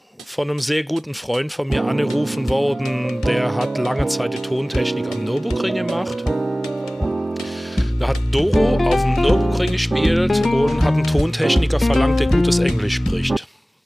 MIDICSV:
0, 0, Header, 1, 5, 480
1, 0, Start_track
1, 0, Tempo, 378549
1, 252, Time_signature, 4, 2, 24, 8
1, 16949, End_track
2, 0, Start_track
2, 0, Title_t, "Hollow-body jazz guitar"
2, 0, Program_c, 0, 26
2, 10851, Note_on_c, 0, 62, 61
2, 11135, Note_off_c, 0, 62, 0
2, 11150, Note_on_c, 0, 65, 71
2, 11308, Note_on_c, 0, 67, 74
2, 11312, Note_off_c, 0, 65, 0
2, 11603, Note_off_c, 0, 67, 0
2, 11636, Note_on_c, 0, 65, 72
2, 12233, Note_off_c, 0, 65, 0
2, 13058, Note_on_c, 0, 68, 82
2, 13065, Note_on_c, 0, 56, 59
2, 13223, Note_off_c, 0, 68, 0
2, 13227, Note_off_c, 0, 56, 0
2, 13247, Note_on_c, 0, 58, 60
2, 13253, Note_on_c, 0, 70, 64
2, 13682, Note_off_c, 0, 58, 0
2, 13683, Note_off_c, 0, 70, 0
2, 13727, Note_on_c, 0, 63, 47
2, 13733, Note_on_c, 0, 51, 36
2, 14161, Note_off_c, 0, 63, 0
2, 14164, Note_off_c, 0, 51, 0
2, 14982, Note_on_c, 0, 70, 71
2, 14989, Note_on_c, 0, 58, 62
2, 15143, Note_off_c, 0, 70, 0
2, 15147, Note_off_c, 0, 58, 0
2, 15160, Note_on_c, 0, 60, 59
2, 15164, Note_on_c, 0, 72, 72
2, 15595, Note_off_c, 0, 72, 0
2, 15597, Note_off_c, 0, 60, 0
2, 15634, Note_on_c, 0, 65, 73
2, 15642, Note_on_c, 0, 53, 52
2, 16072, Note_off_c, 0, 65, 0
2, 16076, Note_off_c, 0, 53, 0
2, 16949, End_track
3, 0, Start_track
3, 0, Title_t, "Grand piano"
3, 0, Program_c, 1, 0
3, 2152, Note_on_c, 1, 46, 47
3, 2168, Note_on_c, 1, 56, 44
3, 2186, Note_on_c, 1, 60, 43
3, 2207, Note_on_c, 1, 62, 47
3, 2219, Note_on_c, 1, 70, 52
3, 3395, Note_on_c, 1, 77, 39
3, 3627, Note_on_c, 1, 74, 42
3, 3724, Note_off_c, 1, 77, 0
3, 3862, Note_on_c, 1, 72, 42
3, 3990, Note_off_c, 1, 74, 0
3, 4087, Note_off_c, 1, 56, 0
3, 4089, Note_off_c, 1, 46, 0
3, 4103, Note_on_c, 1, 49, 52
3, 4106, Note_off_c, 1, 60, 0
3, 4106, Note_on_c, 1, 56, 46
3, 4116, Note_off_c, 1, 62, 0
3, 4117, Note_on_c, 1, 63, 48
3, 4118, Note_on_c, 1, 64, 48
3, 4123, Note_off_c, 1, 70, 0
3, 4123, Note_on_c, 1, 71, 59
3, 4197, Note_off_c, 1, 72, 0
3, 4595, Note_on_c, 1, 73, 38
3, 4753, Note_on_c, 1, 75, 41
3, 4873, Note_off_c, 1, 73, 0
3, 4919, Note_on_c, 1, 76, 39
3, 4992, Note_off_c, 1, 75, 0
3, 5053, Note_on_c, 1, 48, 42
3, 5064, Note_off_c, 1, 49, 0
3, 5066, Note_off_c, 1, 56, 0
3, 5068, Note_on_c, 1, 55, 35
3, 5071, Note_off_c, 1, 63, 0
3, 5072, Note_off_c, 1, 64, 0
3, 5074, Note_off_c, 1, 71, 0
3, 5085, Note_on_c, 1, 62, 37
3, 5099, Note_on_c, 1, 64, 40
3, 5115, Note_on_c, 1, 70, 44
3, 5155, Note_off_c, 1, 76, 0
3, 5994, Note_on_c, 1, 47, 45
3, 6013, Note_on_c, 1, 54, 43
3, 6020, Note_off_c, 1, 48, 0
3, 6028, Note_off_c, 1, 55, 0
3, 6029, Note_on_c, 1, 61, 40
3, 6037, Note_off_c, 1, 62, 0
3, 6040, Note_off_c, 1, 70, 0
3, 6043, Note_off_c, 1, 64, 0
3, 6043, Note_on_c, 1, 63, 42
3, 6059, Note_on_c, 1, 70, 53
3, 6950, Note_off_c, 1, 63, 0
3, 6956, Note_on_c, 1, 46, 37
3, 6969, Note_on_c, 1, 63, 33
3, 6982, Note_on_c, 1, 66, 31
3, 7000, Note_on_c, 1, 71, 43
3, 7215, Note_on_c, 1, 75, 44
3, 7463, Note_on_c, 1, 73, 43
3, 7557, Note_off_c, 1, 75, 0
3, 7678, Note_off_c, 1, 71, 0
3, 7697, Note_on_c, 1, 71, 45
3, 7830, Note_off_c, 1, 73, 0
3, 7929, Note_off_c, 1, 63, 0
3, 7929, Note_off_c, 1, 70, 0
3, 7933, Note_off_c, 1, 46, 0
3, 7933, Note_off_c, 1, 47, 0
3, 7935, Note_on_c, 1, 48, 51
3, 7941, Note_on_c, 1, 55, 46
3, 7941, Note_on_c, 1, 62, 45
3, 7943, Note_off_c, 1, 54, 0
3, 7946, Note_off_c, 1, 66, 0
3, 7948, Note_on_c, 1, 63, 50
3, 7948, Note_on_c, 1, 70, 57
3, 7951, Note_off_c, 1, 61, 0
3, 8037, Note_off_c, 1, 71, 0
3, 8434, Note_on_c, 1, 74, 37
3, 8668, Note_on_c, 1, 72, 38
3, 8797, Note_off_c, 1, 74, 0
3, 8874, Note_on_c, 1, 41, 42
3, 8896, Note_on_c, 1, 53, 40
3, 8902, Note_off_c, 1, 48, 0
3, 8905, Note_off_c, 1, 63, 0
3, 8906, Note_off_c, 1, 55, 0
3, 8906, Note_off_c, 1, 62, 0
3, 8906, Note_on_c, 1, 57, 42
3, 8909, Note_off_c, 1, 70, 0
3, 8924, Note_on_c, 1, 63, 39
3, 8941, Note_on_c, 1, 67, 49
3, 9004, Note_off_c, 1, 72, 0
3, 9852, Note_off_c, 1, 41, 0
3, 9863, Note_off_c, 1, 53, 0
3, 9868, Note_off_c, 1, 57, 0
3, 9877, Note_off_c, 1, 63, 0
3, 9885, Note_off_c, 1, 67, 0
3, 10817, Note_on_c, 1, 56, 55
3, 10825, Note_on_c, 1, 60, 48
3, 10827, Note_on_c, 1, 62, 48
3, 10836, Note_on_c, 1, 67, 59
3, 11096, Note_off_c, 1, 56, 0
3, 11100, Note_off_c, 1, 60, 0
3, 11102, Note_off_c, 1, 62, 0
3, 11106, Note_off_c, 1, 67, 0
3, 11775, Note_on_c, 1, 56, 57
3, 11782, Note_on_c, 1, 60, 50
3, 11791, Note_on_c, 1, 67, 64
3, 11792, Note_on_c, 1, 62, 53
3, 12055, Note_off_c, 1, 56, 0
3, 12058, Note_off_c, 1, 60, 0
3, 12062, Note_off_c, 1, 67, 0
3, 12063, Note_off_c, 1, 62, 0
3, 12562, Note_on_c, 1, 56, 57
3, 12569, Note_on_c, 1, 60, 51
3, 12577, Note_on_c, 1, 67, 64
3, 12579, Note_on_c, 1, 62, 54
3, 12724, Note_off_c, 1, 56, 0
3, 12727, Note_off_c, 1, 60, 0
3, 12731, Note_off_c, 1, 67, 0
3, 12732, Note_off_c, 1, 62, 0
3, 14488, Note_on_c, 1, 55, 61
3, 14490, Note_on_c, 1, 60, 55
3, 14500, Note_on_c, 1, 65, 69
3, 14501, Note_on_c, 1, 61, 53
3, 14644, Note_off_c, 1, 55, 0
3, 14645, Note_off_c, 1, 60, 0
3, 14650, Note_off_c, 1, 65, 0
3, 14651, Note_off_c, 1, 61, 0
3, 16858, Note_on_c, 1, 56, 62
3, 16869, Note_on_c, 1, 60, 53
3, 16874, Note_on_c, 1, 62, 58
3, 16881, Note_on_c, 1, 67, 66
3, 16949, Note_off_c, 1, 56, 0
3, 16949, Note_off_c, 1, 60, 0
3, 16949, Note_off_c, 1, 62, 0
3, 16949, Note_off_c, 1, 67, 0
3, 16949, End_track
4, 0, Start_track
4, 0, Title_t, "Upright bass"
4, 0, Program_c, 2, 32
4, 9857, Note_on_c, 2, 34, 76
4, 10596, Note_off_c, 2, 34, 0
4, 10634, Note_on_c, 2, 41, 59
4, 10806, Note_off_c, 2, 41, 0
4, 10813, Note_on_c, 2, 29, 76
4, 11731, Note_off_c, 2, 29, 0
4, 11778, Note_on_c, 2, 34, 83
4, 12692, Note_off_c, 2, 34, 0
4, 12741, Note_on_c, 2, 29, 76
4, 13653, Note_off_c, 2, 29, 0
4, 13699, Note_on_c, 2, 39, 79
4, 14146, Note_off_c, 2, 39, 0
4, 14172, Note_on_c, 2, 46, 69
4, 14622, Note_off_c, 2, 46, 0
4, 14657, Note_on_c, 2, 34, 77
4, 15568, Note_off_c, 2, 34, 0
4, 15607, Note_on_c, 2, 34, 79
4, 16057, Note_off_c, 2, 34, 0
4, 16081, Note_on_c, 2, 35, 65
4, 16533, Note_off_c, 2, 35, 0
4, 16559, Note_on_c, 2, 29, 68
4, 16949, Note_off_c, 2, 29, 0
4, 16949, End_track
5, 0, Start_track
5, 0, Title_t, "Drums"
5, 247, Note_on_c, 9, 42, 47
5, 374, Note_off_c, 9, 42, 0
5, 736, Note_on_c, 9, 42, 44
5, 862, Note_off_c, 9, 42, 0
5, 1218, Note_on_c, 9, 42, 43
5, 1345, Note_off_c, 9, 42, 0
5, 1693, Note_on_c, 9, 42, 44
5, 1820, Note_off_c, 9, 42, 0
5, 2179, Note_on_c, 9, 36, 26
5, 2179, Note_on_c, 9, 51, 40
5, 2305, Note_off_c, 9, 36, 0
5, 2305, Note_off_c, 9, 51, 0
5, 2662, Note_on_c, 9, 44, 46
5, 2662, Note_on_c, 9, 51, 48
5, 2789, Note_off_c, 9, 44, 0
5, 2789, Note_off_c, 9, 51, 0
5, 2963, Note_on_c, 9, 51, 28
5, 3090, Note_off_c, 9, 51, 0
5, 3141, Note_on_c, 9, 36, 27
5, 3144, Note_on_c, 9, 51, 45
5, 3268, Note_off_c, 9, 36, 0
5, 3271, Note_off_c, 9, 51, 0
5, 3617, Note_on_c, 9, 44, 48
5, 3617, Note_on_c, 9, 51, 49
5, 3744, Note_off_c, 9, 44, 0
5, 3744, Note_off_c, 9, 51, 0
5, 3919, Note_on_c, 9, 51, 35
5, 4046, Note_off_c, 9, 51, 0
5, 4092, Note_on_c, 9, 51, 41
5, 4098, Note_on_c, 9, 36, 30
5, 4219, Note_off_c, 9, 51, 0
5, 4224, Note_off_c, 9, 36, 0
5, 4576, Note_on_c, 9, 44, 49
5, 4576, Note_on_c, 9, 51, 52
5, 4702, Note_off_c, 9, 44, 0
5, 4702, Note_off_c, 9, 51, 0
5, 4881, Note_on_c, 9, 51, 43
5, 5008, Note_off_c, 9, 51, 0
5, 5057, Note_on_c, 9, 36, 26
5, 5184, Note_off_c, 9, 36, 0
5, 5528, Note_on_c, 9, 44, 43
5, 5528, Note_on_c, 9, 51, 47
5, 5655, Note_off_c, 9, 44, 0
5, 5655, Note_off_c, 9, 51, 0
5, 6016, Note_on_c, 9, 51, 47
5, 6019, Note_on_c, 9, 36, 29
5, 6142, Note_off_c, 9, 51, 0
5, 6145, Note_off_c, 9, 36, 0
5, 6486, Note_on_c, 9, 44, 52
5, 6486, Note_on_c, 9, 51, 49
5, 6612, Note_off_c, 9, 44, 0
5, 6612, Note_off_c, 9, 51, 0
5, 6805, Note_on_c, 9, 51, 29
5, 6932, Note_off_c, 9, 51, 0
5, 6978, Note_on_c, 9, 51, 45
5, 6981, Note_on_c, 9, 36, 25
5, 7105, Note_off_c, 9, 51, 0
5, 7108, Note_off_c, 9, 36, 0
5, 7461, Note_on_c, 9, 44, 50
5, 7461, Note_on_c, 9, 51, 45
5, 7588, Note_off_c, 9, 44, 0
5, 7588, Note_off_c, 9, 51, 0
5, 7760, Note_on_c, 9, 51, 34
5, 7887, Note_off_c, 9, 51, 0
5, 7942, Note_on_c, 9, 36, 29
5, 7945, Note_on_c, 9, 51, 46
5, 8069, Note_off_c, 9, 36, 0
5, 8072, Note_off_c, 9, 51, 0
5, 8421, Note_on_c, 9, 44, 52
5, 8421, Note_on_c, 9, 51, 54
5, 8547, Note_off_c, 9, 44, 0
5, 8547, Note_off_c, 9, 51, 0
5, 8716, Note_on_c, 9, 51, 42
5, 8843, Note_off_c, 9, 51, 0
5, 8898, Note_on_c, 9, 36, 27
5, 9025, Note_off_c, 9, 36, 0
5, 9376, Note_on_c, 9, 44, 55
5, 9376, Note_on_c, 9, 51, 54
5, 9503, Note_off_c, 9, 44, 0
5, 9503, Note_off_c, 9, 51, 0
5, 9861, Note_on_c, 9, 36, 31
5, 9862, Note_on_c, 9, 51, 52
5, 9988, Note_off_c, 9, 36, 0
5, 9989, Note_off_c, 9, 51, 0
5, 10331, Note_on_c, 9, 44, 52
5, 10331, Note_on_c, 9, 51, 58
5, 10458, Note_off_c, 9, 44, 0
5, 10458, Note_off_c, 9, 51, 0
5, 10630, Note_on_c, 9, 51, 35
5, 10757, Note_off_c, 9, 51, 0
5, 10820, Note_on_c, 9, 36, 29
5, 10822, Note_on_c, 9, 51, 47
5, 10947, Note_off_c, 9, 36, 0
5, 10949, Note_off_c, 9, 51, 0
5, 11301, Note_on_c, 9, 44, 56
5, 11301, Note_on_c, 9, 51, 67
5, 11427, Note_off_c, 9, 44, 0
5, 11427, Note_off_c, 9, 51, 0
5, 11607, Note_on_c, 9, 51, 40
5, 11734, Note_off_c, 9, 51, 0
5, 11780, Note_on_c, 9, 51, 50
5, 11784, Note_on_c, 9, 36, 28
5, 11907, Note_off_c, 9, 51, 0
5, 11910, Note_off_c, 9, 36, 0
5, 12264, Note_on_c, 9, 44, 59
5, 12264, Note_on_c, 9, 51, 60
5, 12391, Note_off_c, 9, 44, 0
5, 12391, Note_off_c, 9, 51, 0
5, 12741, Note_on_c, 9, 51, 46
5, 12742, Note_on_c, 9, 36, 27
5, 12868, Note_off_c, 9, 51, 0
5, 12869, Note_off_c, 9, 36, 0
5, 13229, Note_on_c, 9, 44, 53
5, 13229, Note_on_c, 9, 51, 62
5, 13356, Note_off_c, 9, 44, 0
5, 13356, Note_off_c, 9, 51, 0
5, 13528, Note_on_c, 9, 38, 48
5, 13655, Note_off_c, 9, 38, 0
5, 13702, Note_on_c, 9, 36, 29
5, 13703, Note_on_c, 9, 51, 50
5, 13828, Note_off_c, 9, 36, 0
5, 13830, Note_off_c, 9, 51, 0
5, 14004, Note_on_c, 9, 51, 58
5, 14131, Note_off_c, 9, 51, 0
5, 14177, Note_on_c, 9, 44, 65
5, 14303, Note_off_c, 9, 44, 0
5, 14484, Note_on_c, 9, 51, 31
5, 14611, Note_off_c, 9, 51, 0
5, 14655, Note_on_c, 9, 51, 47
5, 14659, Note_on_c, 9, 36, 30
5, 14782, Note_off_c, 9, 51, 0
5, 14786, Note_off_c, 9, 36, 0
5, 15133, Note_on_c, 9, 44, 55
5, 15133, Note_on_c, 9, 51, 63
5, 15260, Note_off_c, 9, 44, 0
5, 15260, Note_off_c, 9, 51, 0
5, 15434, Note_on_c, 9, 51, 37
5, 15561, Note_off_c, 9, 51, 0
5, 15615, Note_on_c, 9, 36, 33
5, 15618, Note_on_c, 9, 51, 51
5, 15741, Note_off_c, 9, 36, 0
5, 15745, Note_off_c, 9, 51, 0
5, 16084, Note_on_c, 9, 44, 59
5, 16084, Note_on_c, 9, 51, 67
5, 16210, Note_off_c, 9, 44, 0
5, 16210, Note_off_c, 9, 51, 0
5, 16391, Note_on_c, 9, 51, 34
5, 16518, Note_off_c, 9, 51, 0
5, 16557, Note_on_c, 9, 51, 49
5, 16566, Note_on_c, 9, 36, 28
5, 16684, Note_off_c, 9, 51, 0
5, 16693, Note_off_c, 9, 36, 0
5, 16949, End_track
0, 0, End_of_file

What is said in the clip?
von einem sehr guten Freund von mir angerufen worden. Der hat lange Zeit die Tontechnik am Nürburgring gemacht. Da hat Doro auf dem Nürburgring gespielt und hat einen Tontechniker verlangt, der gutes Englisch spricht.